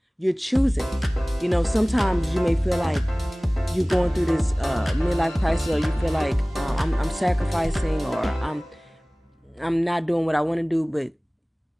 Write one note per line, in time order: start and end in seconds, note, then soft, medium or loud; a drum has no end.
0.55 0.88 C2 loud
0.55 kick loud
0.55 closed hi-hat medium
0.55 ride medium
0.80 0.94 C3 medium
0.80 0.94 E4 medium
0.80 0.94 G4 medium
0.80 0.94 B4 medium
0.80 0.94 C5 medium
0.80 0.94 E5 loud
0.80 open hi-hat loud
0.80 ride medium
0.92 1.29 C2 medium
0.92 closed hi-hat medium
1.03 kick loud
1.03 clap loud
1.03 closed hi-hat medium
1.03 ride medium
1.16 1.61 C3 medium
1.16 1.61 E4 medium
1.16 1.61 G4 medium
1.16 1.61 B4 medium
1.16 1.61 C5 medium
1.16 1.61 E5 medium
1.27 1.37 G1 loud
1.27 open hi-hat medium
1.27 ride medium
1.40 closed hi-hat medium
1.51 kick loud
1.51 closed hi-hat medium
1.51 ride medium
1.64 1.83 C2 loud
1.64 1.77 C3 medium
1.64 1.77 E4 medium
1.64 1.77 G4 medium
1.64 1.77 B4 medium
1.64 1.77 C5 medium
1.64 1.77 E5 medium
1.76 open hi-hat loud
1.76 ride medium
1.88 1.97 C2 medium
1.88 closed hi-hat medium
1.99 2.33 C3 medium
1.99 2.33 E4 medium
1.99 2.33 G4 medium
1.99 2.33 B4 medium
1.99 2.33 C5 medium
1.99 2.33 E5 loud
1.99 kick loud
1.99 clap loud
1.99 closed hi-hat medium
1.99 ride medium
2.12 2.43 C2 medium
2.24 open hi-hat medium
2.24 ride medium
2.36 2.58 F3 medium
2.36 2.58 E4 medium
2.36 2.58 F4 medium
2.36 2.58 A4 medium
2.36 2.58 C5 medium
2.36 2.58 E5 medium
2.36 closed hi-hat medium
2.47 2.80 F2 loud
2.47 kick loud
2.47 closed hi-hat medium
2.47 ride medium
2.72 2.86 F3 medium
2.72 2.86 E4 medium
2.72 2.86 F4 medium
2.72 2.86 A4 medium
2.72 2.86 C5 medium
2.72 2.86 E5 loud
2.72 open hi-hat loud
2.72 ride medium
2.84 3.21 F2 medium
2.84 closed hi-hat medium
2.95 kick loud
2.95 clap loud
2.95 closed hi-hat medium
2.95 ride medium
3.08 3.53 F3 medium
3.08 3.53 E4 medium
3.08 3.53 F4 medium
3.08 3.53 A4 medium
3.08 3.53 C5 medium
3.08 3.53 E5 medium
3.20 3.29 C2 loud
3.20 open hi-hat loud
3.20 ride medium
3.32 closed hi-hat medium
3.43 kick loud
3.43 closed hi-hat medium
3.43 ride medium
3.56 3.75 F2 loud
3.56 3.69 F3 medium
3.56 3.69 E4 medium
3.56 3.69 F4 medium
3.56 3.69 A4 medium
3.56 3.69 C5 medium
3.56 3.69 E5 medium
3.67 open hi-hat loud
3.67 ride medium
3.80 3.89 F2 medium
3.80 closed hi-hat medium
3.91 4.25 D3 loud
3.91 4.25 E4 medium
3.91 4.25 F4 medium
3.91 4.25 A4 medium
3.91 4.25 C5 medium
3.91 4.25 D5 loud
3.91 kick loud
3.91 clap loud
3.91 closed hi-hat medium
3.91 ride medium
4.04 4.35 D2 medium
4.15 open hi-hat loud
4.15 ride medium
4.28 4.50 D3 medium
4.28 4.50 E4 medium
4.28 4.50 F4 medium
4.28 4.50 A4 medium
4.28 4.50 C5 medium
4.28 4.50 D5 medium
4.28 closed hi-hat medium
4.39 4.72 D2 loud
4.39 6.30 D5 medium
4.39 8.20 C6 medium
4.39 6.30 E6 medium
4.39 6.30 F6 medium
4.39 kick loud
4.39 closed hi-hat medium
4.39 ride medium
4.63 4.78 D3 medium
4.63 4.78 E4 medium
4.63 4.78 F4 medium
4.63 4.78 A4 medium
4.63 4.78 C5 medium
4.63 4.78 D5 loud
4.63 open hi-hat loud
4.63 ride medium
4.76 5.13 D2 medium
4.76 closed hi-hat medium
4.87 kick loud
4.87 clap loud
4.87 closed hi-hat medium
4.87 ride medium
5.00 5.45 D3 medium
5.00 5.45 E4 medium
5.00 5.45 F4 medium
5.00 5.45 A4 medium
5.00 5.45 C5 medium
5.00 5.45 D5 medium
5.11 5.21 C2 loud
5.11 open hi-hat loud
5.11 ride medium
5.24 closed hi-hat medium
5.35 kick loud
5.35 closed hi-hat medium
5.35 ride medium
5.48 5.67 D2 loud
5.48 5.61 D3 medium
5.48 5.61 E4 medium
5.48 5.61 F4 medium
5.48 5.61 A4 medium
5.48 5.61 C5 medium
5.48 5.61 D5 medium
5.59 open hi-hat loud
5.59 ride medium
5.72 5.81 D2 medium
5.72 closed hi-hat medium
5.83 6.17 D3 loud
5.83 6.17 E4 medium
5.83 6.17 F4 medium
5.83 6.17 A4 medium
5.83 6.17 C5 medium
5.83 6.17 D5 loud
5.83 kick loud
5.83 clap loud
5.83 closed hi-hat medium
5.83 ride medium
5.96 6.27 D2 medium
6.08 open hi-hat loud
6.08 ride medium
6.20 6.42 G3 medium
6.20 6.42 D4 medium
6.20 6.42 F4 medium
6.20 6.42 G4 medium
6.20 6.42 C5 medium
6.20 6.42 D5 medium
6.20 closed hi-hat medium
6.31 6.64 G1 loud
6.31 8.22 G4 medium
6.31 8.22 F5 medium
6.31 kick loud
6.31 closed hi-hat medium
6.31 ride medium
6.55 6.70 G3 medium
6.55 6.70 D4 medium
6.55 6.70 F4 medium
6.55 6.70 G4 medium
6.55 6.70 C5 medium
6.55 6.70 D5 loud
6.55 open hi-hat loud
6.55 ride medium
6.68 7.05 G1 medium
6.68 closed hi-hat medium
6.79 kick loud
6.79 clap loud
6.79 closed hi-hat medium
6.79 ride medium
6.92 7.37 G3 medium
6.92 7.37 D4 medium
6.92 7.37 F4 medium
6.92 7.37 G4 medium
6.92 7.37 C5 medium
6.92 7.37 D5 medium
7.04 7.13 F1 loud
7.04 open hi-hat loud
7.04 ride medium
7.16 closed hi-hat medium
7.27 kick loud
7.27 closed hi-hat medium
7.27 ride medium
7.40 7.59 G2 loud
7.40 7.53 G3 medium
7.40 7.53 D4 medium
7.40 7.53 F4 medium
7.40 7.53 G4 medium
7.40 7.53 C5 medium
7.40 7.53 D5 medium
7.52 open hi-hat loud
7.52 ride medium
7.64 7.90 D1 loud
7.64 closed hi-hat medium
7.75 8.09 G3 medium
7.75 8.09 D4 medium
7.75 8.09 F4 medium
7.75 8.09 G4 medium
7.75 8.09 C5 medium
7.75 8.09 D5 loud
7.75 kick loud
7.75 clap loud
7.75 closed hi-hat soft
7.75 ride medium
7.88 7.97 G1 medium
8.00 open hi-hat loud
8.00 ride medium
8.12 8.34 C3 medium
8.12 8.22 E4 medium
8.12 8.22 G4 medium
8.12 8.22 B4 medium
8.12 8.22 C5 medium
8.12 8.22 E5 medium
8.12 closed hi-hat medium
8.23 8.46 C2 medium
8.23 8.42 E4 medium
8.23 8.42 G4 medium
8.23 8.42 B4 medium
8.23 8.46 C5 medium
8.23 8.42 C5 medium
8.23 8.42 E5 loud
8.23 8.46 B5 medium
8.23 8.46 E6 medium
8.23 snare loud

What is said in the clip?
you're choosing. You know, sometimes you may feel like you're going through this uh midlife crisis or you feel like uh, I'm I'm sacrificing or I'm I'm not doing what I want to do, but